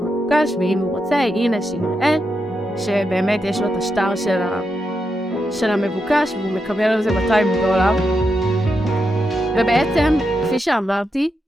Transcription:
<<
  \new Staff \with { instrumentName = "Electric slide guitar" } { \time 4/4 \key fis \mixolydian \tempo 4 = 68 r1 | r1 | ais'8. fis'4 dis'4 ais'8. ais'8 | }
  \new Staff \with { instrumentName = "Violin section" } { \time 4/4 \key fis \mixolydian << { fis''1~ | fis''2 e''2 | ais''2 gis''2 | } \\ { <cis' ais'>2 <b gis'>2 | <cis' ais'>2 <b gis'>2 | <fis' cis''>2 <b fis'>2 | } >> }
  \new Staff \with { instrumentName = "Reed electric piano" } { \time 4/4 \key fis \mixolydian <ais cis' fis' ais'>2 <gis, b dis' fis' ais'>2 | <ais cis' fis' ais'>2 <b e' gis' b'>2 | <ais cis' fis' ais'>2 <b dis' fis' ais'>2 | }
  \new Staff \with { instrumentName = "Harp" } { \time 4/4 \key fis \mixolydian r8. fis16 ais16 cis'16 fis'8 r8. fis16 gis16 b16 dis'8 | r8. fis16 ais16 cis'16 fis'8 r8 b16 b16 e''16 gis16 gis16 r16 | r8. fis16 ais16 cis'16 fis'8 r8. fis16 gis16 b16 dis'8 | }
  \new Staff \with { instrumentName = "Sub bass" } { \clef bass \time 4/4 \key fis \mixolydian r1 | r1 | fis,,16 r16 fis,,16 cis,8. gis,4 gis,,4~ gis,,16 r16 | }
  \new DrumStaff \with { instrumentName = "Drums" } \drummode { \time 4/4 r4 r4 r4 r4 | r4 r4 r4 r4 | <cymc bd cymr>8 cymr8 <cymr sn>16 bd16 cymr16 bd16 cymr8 hho8 <cymr sn>16 bd16 cymr16 sn16 | }
>>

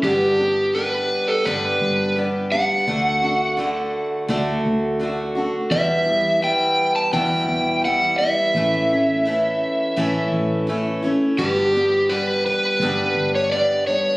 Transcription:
<<
  \new Staff \with { instrumentName = "Electric slide guitar" } { \time 4/4 \key g \lydian \tempo 4 = 85 g'4 b'8. a'16 b'4 r8 fis''8~ | fis''4 r2. | e''4 g''8. a''16 g''4 fis''8 e''8~ | e''2~ e''8 r4. |
g'4 b'8 b'4~ b'16 cis''16 d''8 cis''8 | }
  \new Staff \with { instrumentName = "Steel-string acoustic guitar" } { \time 4/4 \key g \lydian <g, d g b d' g'>8 <g b d' g'>8 <g b d' g'>4 <g, d g b d' g'>4 <g b d' g'>8 <g b d' g'>8 | <d a d' fis'>8 <a d' fis'>8 <d a d' fis'>4 <d a d' fis'>4 <d a d' fis'>8 <a d' fis'>8 | <e, b, e g b e'>8 <e g b e'>8 <e g b e'>4 <e, b, e g b e'>4 <e g b e'>8 <e g b e'>8 | <a, e a cis' e'>8 <a cis' e'>8 <e a cis' e'>4 <a, e a cis' e'>4 <e a cis' e'>8 <a cis' e'>8 |
<g, d g b d' g'>8 <g b d' g'>8 <g b d' g'>4 <g, d g b d' g'>4 <g b d' g'>8 <g b d' g'>8 | }
  \new Staff \with { instrumentName = "Fingered electric bass" } { \clef bass \time 4/4 \key g \lydian g,,2 g,,8 g,,4. | d,2 d,8 d,4. | e,2 e,8 e,4. | a,,2 a,,8 a,,4. |
g,,2 g,,8 g,,4. | }
>>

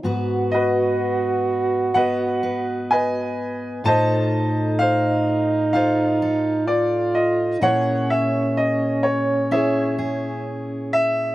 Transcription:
<<
  \new Staff \with { instrumentName = "Upright piano" } { \time 4/4 \key gis \minor \tempo 4 = 64 << { r8 dis''4. fis''4 gis''4 | a''4 f''4 f''4 d''8 ees''8 | fis''8 e''8 dis''8 cis''8 e''4 r8 e''8 | } \\ { r8 <fis' b'>4. <b' dis''>4 <b' dis''>4 | <c'' ees''>4 c''4 c''2 | cis''2 <gis' cis''>2 | } >> }
  \new Staff \with { instrumentName = "Steel-string acoustic guitar" } { \time 4/4 \key gis \minor << { <b fis' b'>2 <b fis' b'>8 b'4. | <ees' f' a'>2 <ees' f' a'>8 a'4. | <cis' e' gis'>2 <cis' e' gis'>8 gis'4. | } \\ { gis,1 | a,1 | ais,1 | } >> }
  \new Staff \with { instrumentName = "French horn" } { \time 4/4 \key gis \minor fis'2.~ fis'8 r8 | ees'2. f'4 | cis'2.~ cis'8 r8 | }
>>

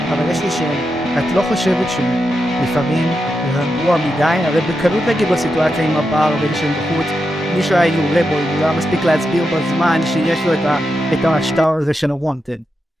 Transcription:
\new Staff \with { instrumentName = "Overdriven electric guitar" } { \clef bass \time 4/4 \key b \minor \tempo 4 = 186 <e, b, e>4 <e, b, e>8 <e, b, e>8 <e, b, e>4 <e, b, e>8 <e, b, e>8 | <b, fis b>4 <b, fis b>8 <b, fis b>8 <b, fis b>4 <b, fis b>8 <b, fis b>8 | <b, fis b>4 <b, fis b>8 <b, fis b>8 <b, fis b>4 <b, fis b>8 <b, fis b>8 | <d, a, d>4 <d, a, d>8 <d, a, d>8 <d, a, d>4 <d, a, d>8 <d, a, d>8 |
<e, b, e>4 <e, b, e>8 <e, b, e>8 <a, e a>4 <a, e a>8 <a, e a>8 | \key g \lydian <g, d g b d' g'>4. <g, d g b d' g'>2~ <g, d g b d' g'>8 | <g, d g b d' g'>4. <g, d g b d' g'>2 <c g c' e' g' c''>8~ | <c g c' e' g' c''>4 <c g c' e' g' c''>2~ <c g c' e' g' c''>8 <c g c' e' g' c''>8~ |
<c g c' e' g' c''>4 <c g c' e' g' c''>2~ <c g c' e' g' c''>8 r8 | }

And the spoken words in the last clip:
אבל יש לי שאלה. את לא חושבת שהוא לפעמים רגוע מדי? הרי בקלות נגיד בסיטואציה עם הבר ואלה שהם בחוץ, מישהו היה יורה בו אם הוא לא היה מספיק להסביר בזמן שיש לו את, ה, את השטר הזה של ה-wanted.